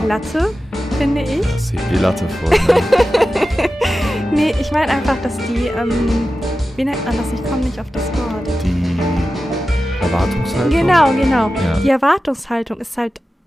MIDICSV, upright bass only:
0, 0, Header, 1, 2, 480
1, 0, Start_track
1, 0, Tempo, 515464
1, 1332, Time_signature, 4, 2, 24, 8
1, 11067, End_track
2, 0, Start_track
2, 0, Title_t, "Upright bass"
2, 0, Program_c, 0, 32
2, 0, Note_on_c, 0, 39, 79
2, 140, Note_off_c, 0, 39, 0
2, 210, Note_on_c, 0, 39, 74
2, 336, Note_off_c, 0, 39, 0
2, 370, Note_on_c, 0, 36, 79
2, 621, Note_off_c, 0, 36, 0
2, 689, Note_on_c, 0, 36, 73
2, 816, Note_off_c, 0, 36, 0
2, 847, Note_on_c, 0, 33, 81
2, 1227, Note_off_c, 0, 33, 0
2, 1330, Note_on_c, 0, 34, 82
2, 1582, Note_off_c, 0, 34, 0
2, 1640, Note_on_c, 0, 34, 84
2, 1772, Note_off_c, 0, 34, 0
2, 1812, Note_on_c, 0, 41, 86
2, 2064, Note_off_c, 0, 41, 0
2, 2130, Note_on_c, 0, 41, 80
2, 2258, Note_off_c, 0, 41, 0
2, 2290, Note_on_c, 0, 41, 80
2, 2543, Note_off_c, 0, 41, 0
2, 2599, Note_on_c, 0, 41, 73
2, 2732, Note_off_c, 0, 41, 0
2, 2779, Note_on_c, 0, 41, 79
2, 3029, Note_off_c, 0, 41, 0
2, 3088, Note_on_c, 0, 41, 76
2, 3218, Note_off_c, 0, 41, 0
2, 3264, Note_on_c, 0, 41, 86
2, 3512, Note_off_c, 0, 41, 0
2, 3576, Note_on_c, 0, 41, 83
2, 3702, Note_off_c, 0, 41, 0
2, 3741, Note_on_c, 0, 44, 89
2, 3990, Note_off_c, 0, 44, 0
2, 4044, Note_on_c, 0, 44, 77
2, 4175, Note_off_c, 0, 44, 0
2, 4220, Note_on_c, 0, 41, 82
2, 4470, Note_off_c, 0, 41, 0
2, 4532, Note_on_c, 0, 41, 73
2, 4661, Note_off_c, 0, 41, 0
2, 4697, Note_on_c, 0, 41, 84
2, 5075, Note_off_c, 0, 41, 0
2, 5179, Note_on_c, 0, 29, 83
2, 5429, Note_off_c, 0, 29, 0
2, 5484, Note_on_c, 0, 29, 87
2, 5616, Note_off_c, 0, 29, 0
2, 5657, Note_on_c, 0, 36, 86
2, 5908, Note_off_c, 0, 36, 0
2, 5974, Note_on_c, 0, 36, 80
2, 6101, Note_off_c, 0, 36, 0
2, 6134, Note_on_c, 0, 36, 79
2, 6386, Note_off_c, 0, 36, 0
2, 6446, Note_on_c, 0, 36, 76
2, 6577, Note_off_c, 0, 36, 0
2, 6617, Note_on_c, 0, 36, 80
2, 6868, Note_off_c, 0, 36, 0
2, 6921, Note_on_c, 0, 36, 87
2, 7053, Note_off_c, 0, 36, 0
2, 7100, Note_on_c, 0, 36, 80
2, 7349, Note_off_c, 0, 36, 0
2, 7403, Note_on_c, 0, 36, 84
2, 7534, Note_off_c, 0, 36, 0
2, 7579, Note_on_c, 0, 39, 86
2, 7828, Note_off_c, 0, 39, 0
2, 7889, Note_on_c, 0, 39, 83
2, 8018, Note_off_c, 0, 39, 0
2, 8049, Note_on_c, 0, 36, 82
2, 8302, Note_off_c, 0, 36, 0
2, 8370, Note_on_c, 0, 36, 74
2, 8497, Note_off_c, 0, 36, 0
2, 8535, Note_on_c, 0, 36, 78
2, 9011, Note_off_c, 0, 36, 0
2, 9015, Note_on_c, 0, 36, 80
2, 9264, Note_off_c, 0, 36, 0
2, 9322, Note_on_c, 0, 36, 81
2, 9452, Note_off_c, 0, 36, 0
2, 9491, Note_on_c, 0, 43, 88
2, 9741, Note_off_c, 0, 43, 0
2, 9802, Note_on_c, 0, 43, 76
2, 9931, Note_off_c, 0, 43, 0
2, 9974, Note_on_c, 0, 43, 79
2, 10222, Note_off_c, 0, 43, 0
2, 10281, Note_on_c, 0, 43, 75
2, 10410, Note_off_c, 0, 43, 0
2, 10452, Note_on_c, 0, 43, 78
2, 10701, Note_off_c, 0, 43, 0
2, 10760, Note_on_c, 0, 43, 78
2, 10889, Note_off_c, 0, 43, 0
2, 10929, Note_on_c, 0, 43, 89
2, 11067, Note_off_c, 0, 43, 0
2, 11067, End_track
0, 0, End_of_file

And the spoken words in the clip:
die Latte, finde ich. Ja, es hebt die Latte, Freunde. Nee, ich meine einfach, dass die, ähm, wie nennt man das? Ich komme nicht auf das Wort. die Erwartungshaltung. Genau, genau. Ja. Die Erwartungshaltung ist halt